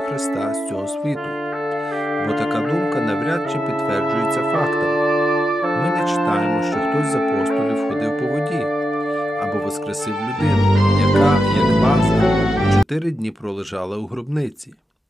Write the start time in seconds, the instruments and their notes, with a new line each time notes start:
Already playing: bassoon C#4, oboe A4
0.00 clarinet C#4, flute section E5
0.36 bassoon E4
0.75 bassoon D4
1.14 bassoon D3, clarinet D4, oboe F4, flute section F5
1.53 oboe A4
1.92 oboe G4
2.27 oboe F4
2.66 oboe A4
3.45 bassoon C#3, clarinet E4, oboe E5, flute section A5
4.55 bassoon D3, clarinet F4, oboe D5
5.63 bassoon F3, clarinet D4, oboe A4, flute section A5
5.99 oboe C5
6.34 oboe A#4
6.72 bassoon A3, clarinet C#4, oboe A4, flute section G5
7.11 oboe A4
7.50 oboe C#5
7.90 bassoon D3, clarinet D4, oboe D5, flute section F5
9.16 flute section F5
9.59 flute section A5
9.99 oboe A4, violin section A4 A5, flute section G5 A5
10.37 tuba G1, double bass section G1, cello section G2, trombone section D3 G3, viola section A#3 D4, french horn section A#3 G4, violin section A#4 A#5, oboe A#4, flute section A#5
10.59 viola section G3 A#3
10.76 viola section A#3 D4, oboe C5, violin section C5 C6, flute section C6
10.97 viola section G3 A#3
11.13 bassoon G3, viola section A#3 D4, clarinet D4, violin section B4 B5, oboe B4, flute section B5
11.32 viola section G3 A#3
11.49 double bass section A1, tuba A1, cello section A2, trombone section F#3 A3, viola section A3 C4, french horn section C4 F#4
11.69 viola section F#3 A3
11.84 viola section A3 C4, violin section A4 A5, oboe A4, flute section A5
12.03 viola section F#3 A3
12.20 bassoon F#3, viola section A3 C4, clarinet C4, violin section F#4 F#5, oboe F#4, flute section F#5
12.38 viola section F#3 A3
12.56 double bass section G1, tuba G1, cello section G2, trombone section D3 G3, viola section A#3 D4, french horn section D4 G4, violin section G4 G5, oboe G4, flute section G5
12.74 viola section G3 A#3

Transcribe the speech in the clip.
Христа з цього світу, бо така думка навряд чи підтверджується фактами. Ми не читаємо, що хтось з апостолів ходив по воді або воскресив людину, яка, як Лазар, чотири дні пролежала у гробниці.